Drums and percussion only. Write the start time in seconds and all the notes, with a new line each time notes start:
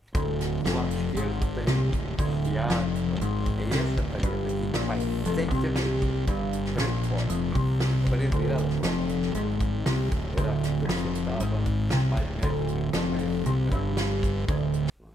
0.15 kick, closed hi-hat
0.41 snare, closed hi-hat
0.66 snare, closed hi-hat
0.91 closed hi-hat
1.16 closed hi-hat
1.41 kick, closed hi-hat
1.67 snare, closed hi-hat
1.93 kick, closed hi-hat
2.19 kick, closed hi-hat
2.44 closed hi-hat
2.70 snare, closed hi-hat
2.95 closed hi-hat
3.21 closed hi-hat
3.46 kick, closed hi-hat
3.71 snare, closed hi-hat
3.97 kick, closed hi-hat
4.23 kick, closed hi-hat
4.49 closed hi-hat
4.74 snare, closed hi-hat
5.00 closed hi-hat
5.25 closed hi-hat
5.51 kick, closed hi-hat
5.76 snare, closed hi-hat
6.02 kick, closed hi-hat
6.27 kick, closed hi-hat
6.53 closed hi-hat
6.66 snare
6.78 snare, closed hi-hat
7.03 closed hi-hat
7.17 snare
7.29 closed hi-hat
7.55 kick, closed hi-hat
7.80 snare, closed hi-hat
8.06 kick, closed hi-hat
8.31 kick, closed hi-hat
8.58 closed hi-hat
8.70 snare
8.83 snare, closed hi-hat
9.09 closed hi-hat
9.22 snare
9.34 closed hi-hat
9.60 kick, closed hi-hat
9.86 snare, closed hi-hat
10.11 kick, closed hi-hat
10.37 kick, closed hi-hat
10.63 snare, closed hi-hat
10.89 snare, closed hi-hat
11.15 closed hi-hat
11.40 closed hi-hat
11.66 kick, closed hi-hat
11.90 snare, closed hi-hat
12.17 kick, closed hi-hat
12.42 kick, closed hi-hat
12.68 closed hi-hat
12.93 snare, closed hi-hat
13.19 closed hi-hat
13.46 closed hi-hat
13.71 kick, closed hi-hat
13.97 snare, closed hi-hat
14.23 kick, closed hi-hat
14.48 kick, closed hi-hat
14.73 closed hi-hat
14.87 snare